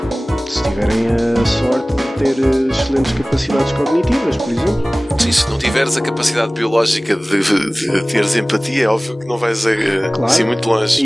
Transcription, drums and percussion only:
0.02 shaker soft
0.11 open hi-hat medium
0.11 tambourine medium
0.28 kick medium
0.28 closed hi-hat medium
0.28 shaker medium
0.38 closed hi-hat medium
0.38 tambourine medium
0.38 shaker medium
0.55 shaker soft
0.65 kick loud
0.65 snare medium
0.65 closed hi-hat medium
0.65 tambourine medium
0.65 shaker medium
0.82 kick loud
0.82 closed hi-hat medium
0.82 shaker medium
0.91 snare loud
0.91 clap medium
0.91 closed hi-hat medium
0.91 tambourine loud
0.91 shaker medium
1.09 kick medium
1.09 shaker soft
1.18 open hi-hat medium
1.18 tambourine medium
1.35 snare medium
1.35 closed hi-hat medium
1.35 shaker soft
1.45 kick loud
1.45 closed hi-hat medium
1.45 shaker medium
1.63 shaker medium
1.72 closed hi-hat medium
1.72 tambourine medium
1.89 kick loud
1.89 closed hi-hat medium
1.89 shaker medium
1.99 snare loud
1.99 clap medium
1.99 closed hi-hat medium
1.99 tambourine medium
1.99 shaker medium
2.17 shaker soft
2.25 open hi-hat medium
2.25 tambourine medium
2.43 kick loud
2.43 closed hi-hat medium
2.43 shaker medium
2.52 closed hi-hat medium
2.52 tambourine medium
2.52 shaker medium
2.71 shaker soft
2.79 kick medium
2.79 snare medium
2.79 closed hi-hat medium
2.79 tambourine medium
2.79 shaker medium
2.96 closed hi-hat soft
2.96 shaker medium
3.06 snare loud
3.06 clap loud
3.06 closed hi-hat medium
3.06 tambourine loud
3.06 shaker medium
3.24 shaker medium
3.32 kick loud
3.32 open hi-hat medium
3.32 tambourine medium
3.50 snare medium
3.50 closed hi-hat medium
3.50 shaker soft
3.59 closed hi-hat medium
3.59 shaker medium
3.77 shaker medium
3.86 closed hi-hat medium
3.86 tambourine medium
4.03 kick loud
4.03 closed hi-hat medium
4.03 shaker medium
4.13 snare loud
4.13 clap loud
4.13 closed hi-hat medium
4.13 tambourine medium
4.13 shaker medium
4.31 shaker soft
4.39 open hi-hat medium
4.39 tambourine medium
4.57 kick medium
4.57 closed hi-hat medium
4.57 shaker medium
4.67 closed hi-hat medium
4.67 tambourine medium
4.67 shaker medium
4.84 shaker soft
4.93 kick loud
4.93 snare medium
4.93 closed hi-hat medium
4.93 tambourine medium
4.93 shaker medium
5.11 kick loud
5.11 closed hi-hat soft
5.11 shaker medium
5.20 snare loud
5.20 clap loud
5.20 closed hi-hat medium
5.20 tambourine loud
5.20 shaker medium
5.38 kick medium
5.38 shaker medium
5.47 open hi-hat medium
5.47 tambourine medium
5.64 snare medium
5.64 closed hi-hat medium
5.64 shaker soft

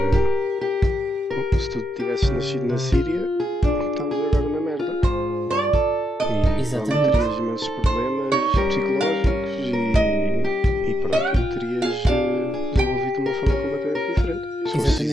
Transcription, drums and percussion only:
0.13 kick medium
0.82 kick medium
1.52 kick medium
2.23 kick medium
2.92 kick medium
3.63 kick medium
4.33 kick medium
5.03 kick medium
5.73 kick medium
6.44 kick medium
7.14 kick medium
7.84 kick medium
8.54 kick medium
9.24 kick medium
9.94 kick medium
10.64 kick medium
11.34 kick medium
12.05 kick medium
12.76 kick medium
13.46 kick medium
14.17 kick medium
14.88 kick medium

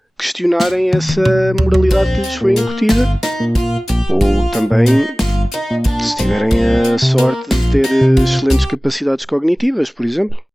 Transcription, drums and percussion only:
0.60 snare medium
0.93 high tom medium
1.09 high tom medium
1.25 mid tom medium
1.58 floor tom medium
1.74 floor tom medium
1.91 kick medium
1.91 closed hi-hat medium
2.24 closed hi-hat medium
2.56 closed hi-hat medium
2.89 snare medium
2.89 closed hi-hat medium
3.23 snare soft
3.23 closed hi-hat medium
3.55 kick medium
3.55 closed hi-hat medium
3.88 closed hi-hat medium
4.21 kick medium
4.21 closed hi-hat medium
4.54 closed hi-hat medium
4.86 closed hi-hat medium
5.19 snare loud
5.19 closed hi-hat medium
5.52 closed hi-hat soft
5.84 kick medium
5.84 closed hi-hat medium
6.18 closed hi-hat medium
6.51 kick medium
6.51 closed hi-hat medium
6.84 closed hi-hat soft
7.18 closed hi-hat medium
7.51 snare medium
7.51 closed hi-hat medium
7.84 closed hi-hat medium
8.17 kick medium
8.17 closed hi-hat medium
8.51 closed hi-hat medium

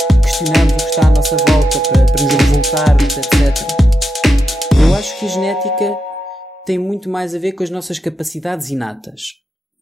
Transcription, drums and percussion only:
0.00 closed hi-hat medium
0.10 kick loud
0.10 shekere soft
0.23 closed hi-hat soft
0.33 open hi-hat medium
0.33 shekere medium
0.46 closed hi-hat medium
0.46 shekere soft
0.55 kick loud
0.55 snare loud
0.55 shekere soft
0.69 closed hi-hat soft
0.79 open hi-hat loud
0.79 shekere medium
0.92 closed hi-hat medium
0.92 shekere soft
1.02 kick loud
1.02 shekere soft
1.16 closed hi-hat medium
1.25 open hi-hat loud
1.25 shekere medium
1.38 closed hi-hat medium
1.38 shekere soft
1.47 kick loud
1.47 snare loud
1.47 shekere soft
1.62 closed hi-hat soft
1.71 open hi-hat loud
1.71 shekere medium
1.84 closed hi-hat medium
1.84 shekere medium
1.94 kick loud
1.94 shekere soft
2.08 closed hi-hat soft
2.18 open hi-hat loud
2.18 shekere medium
2.30 snare soft
2.30 closed hi-hat medium
2.30 shekere soft
2.40 kick loud
2.40 snare loud
2.40 shekere soft
2.54 closed hi-hat medium
2.64 open hi-hat loud
2.64 shekere medium
2.77 closed hi-hat medium
2.77 shekere soft
2.86 kick loud
2.86 shekere soft
3.00 snare soft
3.00 closed hi-hat medium
3.10 open hi-hat loud
3.10 shekere medium
3.23 closed hi-hat medium
3.23 shekere medium
3.33 kick loud
3.33 snare loud
3.33 open hi-hat medium
3.33 shekere soft
3.46 closed hi-hat soft
3.56 open hi-hat loud
3.56 shekere medium
3.69 closed hi-hat medium
3.69 shekere soft
3.79 kick loud
3.79 shekere soft
3.92 closed hi-hat soft
4.02 open hi-hat loud
4.02 shekere medium
4.15 closed hi-hat medium
4.15 shekere soft
4.25 kick loud
4.25 snare loud
4.25 shekere soft
4.38 closed hi-hat medium
4.48 open hi-hat loud
4.48 shekere medium
4.62 closed hi-hat medium
4.62 shekere soft
4.71 kick loud
4.71 crash medium

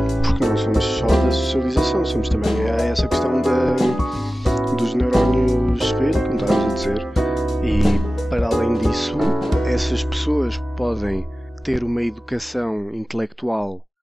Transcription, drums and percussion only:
0.09 closed hi-hat medium
0.29 kick medium
0.42 closed hi-hat medium
0.74 kick medium
0.74 closed hi-hat medium
1.08 snare loud
1.08 closed hi-hat medium
1.31 closed hi-hat soft
1.43 closed hi-hat medium
1.77 kick loud
1.77 closed hi-hat medium
2.10 closed hi-hat medium
2.31 kick medium
2.44 snare loud
2.44 closed hi-hat medium
2.79 closed hi-hat medium
2.99 kick medium
3.11 closed hi-hat medium
3.44 closed hi-hat medium
3.78 snare medium
3.78 closed hi-hat medium
3.99 kick medium
3.99 closed hi-hat soft
4.12 open hi-hat soft
4.46 kick medium
4.46 closed hi-hat medium
4.67 closed hi-hat soft
4.79 closed hi-hat medium
5.01 kick medium
5.13 snare medium
5.13 closed hi-hat medium
5.48 closed hi-hat medium
5.68 kick medium
5.81 closed hi-hat medium
6.13 kick medium
6.13 closed hi-hat medium
6.37 snare soft
6.47 snare loud
6.47 closed hi-hat medium
6.70 closed hi-hat soft
6.82 closed hi-hat medium
7.16 kick medium
7.16 closed hi-hat medium
7.37 closed hi-hat soft
7.48 closed hi-hat medium
7.71 kick medium
7.83 snare medium
7.83 closed hi-hat medium
8.18 closed hi-hat medium
8.38 kick medium
8.51 closed hi-hat medium
8.74 snare soft
8.83 kick medium
8.83 closed hi-hat medium
9.20 snare soft
9.41 snare medium
9.52 kick medium
9.52 ride medium

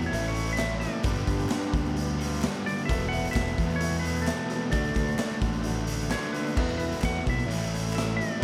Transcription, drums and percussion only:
0.02 closed hi-hat medium
0.13 closed hi-hat loud
0.24 closed hi-hat medium
0.35 closed hi-hat medium
0.46 closed hi-hat soft
0.58 snare loud
0.58 clap loud
0.58 closed hi-hat loud
0.81 snare soft
0.81 closed hi-hat medium
1.03 kick loud
1.03 closed hi-hat loud
1.16 closed hi-hat soft
1.27 kick medium
1.27 closed hi-hat medium
1.39 closed hi-hat soft
1.49 snare loud
1.49 clap loud
1.49 closed hi-hat loud
1.63 closed hi-hat soft
1.74 kick medium
1.74 closed hi-hat medium
1.85 closed hi-hat soft
1.97 closed hi-hat medium
2.21 closed hi-hat medium
2.33 closed hi-hat soft
2.41 snare loud
2.41 clap medium
2.41 closed hi-hat loud
2.54 closed hi-hat soft
2.67 snare soft
2.67 closed hi-hat medium
2.78 closed hi-hat soft
2.89 kick loud
2.89 closed hi-hat loud
3.02 closed hi-hat soft
3.13 closed hi-hat medium
3.25 closed hi-hat medium
3.34 kick medium
3.34 snare loud
3.34 clap loud
3.34 closed hi-hat loud
3.48 closed hi-hat soft
3.58 kick medium
3.58 closed hi-hat medium
3.70 closed hi-hat medium
3.80 closed hi-hat loud
3.93 closed hi-hat medium
4.04 closed hi-hat medium
4.16 closed hi-hat soft
4.27 snare loud
4.27 clap medium
4.27 closed hi-hat loud
4.50 snare soft
4.50 closed hi-hat medium
4.72 kick loud
4.72 closed hi-hat loud
4.84 closed hi-hat soft
4.95 kick medium
4.95 clap medium
4.95 closed hi-hat medium
5.08 closed hi-hat soft
5.18 snare loud
5.18 clap loud
5.18 closed hi-hat loud
5.31 closed hi-hat soft
5.42 kick medium
5.42 closed hi-hat medium
5.53 closed hi-hat soft
5.63 closed hi-hat loud
5.87 closed hi-hat medium
5.99 closed hi-hat soft
6.10 snare loud
6.10 clap medium
6.10 closed hi-hat medium
6.22 closed hi-hat soft
6.34 snare soft
6.34 closed hi-hat medium
6.47 closed hi-hat soft
6.57 kick loud
6.57 crash loud
6.69 closed hi-hat soft
6.79 closed hi-hat medium
6.92 closed hi-hat soft
7.02 kick medium
7.02 snare loud
7.02 clap medium
7.02 closed hi-hat loud
7.15 closed hi-hat soft
7.27 kick medium
7.27 closed hi-hat medium
7.39 closed hi-hat soft
7.51 closed hi-hat loud
7.63 closed hi-hat medium
7.74 closed hi-hat medium
7.87 closed hi-hat soft
7.93 clap medium
7.98 snare loud
7.98 closed hi-hat loud
8.21 closed hi-hat medium

